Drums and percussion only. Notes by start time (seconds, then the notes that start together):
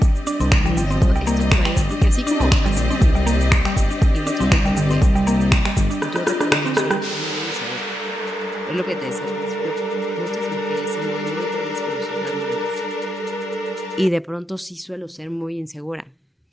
0.02 kick, shaker
0.16 shaker
0.27 shaker
0.41 shaker
0.52 finger snap, kick, shaker
0.66 shaker
0.77 shaker
0.91 shaker
1.02 kick, shaker
1.16 shaker
1.27 shaker
1.41 shaker
1.52 finger snap, kick, shaker
1.65 finger snap, shaker
1.77 kick, shaker
1.91 shaker
2.02 kick, shaker
2.16 shaker
2.27 shaker
2.41 shaker
2.52 finger snap, kick, shaker
2.66 shaker
2.77 shaker
2.91 shaker
3.02 kick, shaker
3.16 shaker
3.27 shaker
3.41 shaker
3.52 finger snap, kick, shaker
3.65 finger snap, shaker
3.77 kick, shaker
3.91 shaker
4.02 kick, shaker
4.16 shaker
4.27 shaker
4.41 shaker
4.52 finger snap, kick, shaker
4.66 shaker
4.77 shaker
4.91 shaker
5.02 kick, shaker
5.16 shaker
5.27 shaker
5.41 shaker
5.52 finger snap, kick, shaker
5.65 finger snap, shaker
5.77 kick, shaker
5.91 shaker
6.02 cross-stick, shaker
6.16 cross-stick, shaker
6.27 cross-stick, shaker
6.41 cross-stick, shaker
6.52 finger snap, cross-stick, shaker
6.66 shaker
6.77 cross-stick, shaker
6.91 cross-stick, shaker
7.02 crash, shaker
7.27 shaker
7.41 shaker
7.52 shaker
7.66 shaker
7.77 shaker
7.91 shaker
8.02 shaker
8.16 shaker
8.27 shaker
8.41 shaker
8.52 shaker
8.66 shaker
8.77 shaker
8.91 shaker
9.02 shaker
9.16 shaker
9.27 shaker
9.41 shaker
9.52 shaker
9.66 shaker
9.77 shaker
9.90 shaker
10.02 shaker
10.16 shaker
10.27 shaker
10.40 shaker
10.52 shaker
10.66 shaker
10.77 shaker
10.90 shaker
11.02 shaker
11.15 shaker
11.27 shaker
11.40 shaker
11.52 shaker
11.66 shaker
11.77 shaker
11.91 shaker
12.02 shaker
12.15 shaker
12.27 shaker
12.40 shaker
12.52 shaker
12.65 shaker
12.77 shaker
12.90 shaker
13.02 shaker
13.16 shaker
13.27 shaker
13.41 shaker
13.52 shaker
13.66 shaker
13.77 shaker
13.91 shaker
14.02 shaker